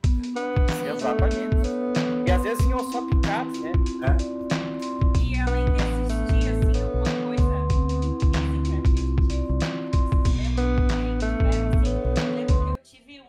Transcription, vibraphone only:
X:1
M:4/4
L:1/8
Q:"Swing 16ths" 1/4=94
K:D
V:1 name="Vibraphone"
B, D B, A B, c B, =c' | =C E C =F C d C =c' | B, D B, A B, c B, =c' | =C E C =F C d C =c' |
B, D B, A B, c B, =c' |]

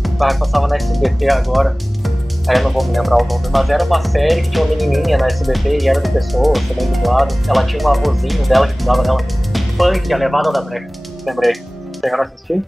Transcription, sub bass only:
X:1
M:4/4
L:1/16
Q:"Swing 16ths" 1/4=120
K:Ebdor
V:1 name="Sub bass" clef=bass
z2 A,,,2 z2 A,,,2 z2 A,,, A,,,2 z A,,2 | z2 E,,2 z2 E,,2 z2 E,, E,,,2 z E,,2 | z2 E,,2 z2 E,,2 z2 E,, E,,,2 z E,,2 | z2 A,,,2 z2 A,,,2 z2 A,,, A,,2 z A,,,2 |
z2 A,,,2 z2 A,,,2 z2 A,,, A,,3 A,,,2 | z16 |]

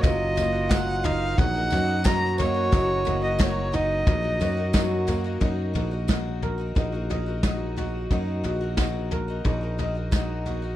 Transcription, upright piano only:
X:1
M:4/4
L:1/8
Q:1/4=89
K:Ebdor
V:1 name="Upright piano"
G, B, G, E G, G G, B, | G, B, G, E G, G G, B, | E G2 B E e E G | E G2 B E e E G |]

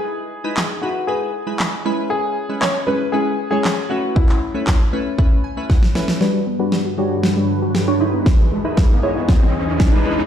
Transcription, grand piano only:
X:1
M:4/4
L:1/16
Q:1/4=117
K:E
V:1 name="Grand piano"
G6 F2 G6 z2 | G4 c2 B2 G3 G3 F2 | E12 z4 | z16 |
z16 |]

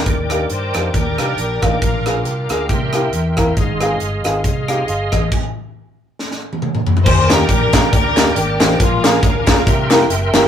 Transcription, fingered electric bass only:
X:1
M:4/4
L:1/8
Q:"Swing" 1/4=137
K:Eb
V:1 name="Fingered electric bass" clef=bass
E,,2 G,, F,, E,, C,, B,,, =A,,, | B,,,2 C,, D,, C,,2 =E,,2 | A,,,2 G,,, A,,, C,,2 G,,, =A,,, | z8 |
E,,2 B,,,2 D,,2 A,,, =A,,, | B,,,2 D,,2 C,,2 _G,,, =G,,, |]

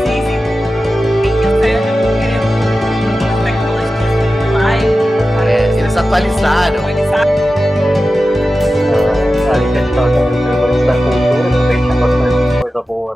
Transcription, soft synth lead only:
X:1
M:4/4
L:1/16
Q:1/4=76
K:Amix
V:1 name="Soft synth lead"
z4 G2 A2 c6 z2 | z6 G2 A2 B4 z2 | z2 d4- d c B4 B2 c2 | B4 B4 d2 B2 B4 |]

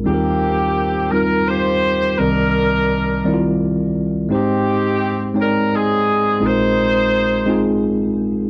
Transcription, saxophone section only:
X:1
M:6/8
L:1/8
Q:3/8=57
K:Eb
V:1 name="Saxophone section"
[B,CG]3 B [FGc]2 | [DEB]4 z2 | [CEG]3 B [CEA]2 | [EAc]4 z2 |]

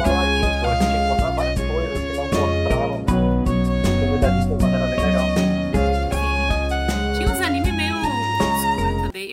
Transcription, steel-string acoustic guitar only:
X:1
M:4/4
L:1/8
Q:1/4=79
K:C#mix
V:1 name="Steel-string acoustic guitar"
[C,G,CEG] [CEG] [C,G,CEG] [CEG] [G,CEG] [CEG] [C,G,CEG]2 | [B,,D,F,B,CF] [F,B,CF] [B,,D,F,B,CF] [F,B,CF] [F,B,CF] [F,B,CF] [B,,D,F,B,CF] [C,G,CEG]- | [C,G,CEG] [CEG] [C,G,CG] [CEG] [G,CEG] [CEG] [C,G,CEG]2 |]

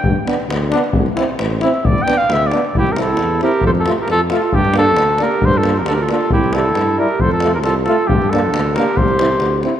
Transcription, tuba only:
X:1
M:2/4
L:1/8
Q:1/4=135
K:Gmix
V:1 name="Tuba" clef=bass
G,, z D,,2 | C,, z A,,,2 | G,,, z D,,2 | [K:Cmix] C,,2 E,,2 |
F,,2 F,,2 | G,,2 D,,2 | G,,2 D,,2 | C,,2 G,,2 |
F,,2 C,,2 | G,,2 D,,2 | C,,2 D,,2 |]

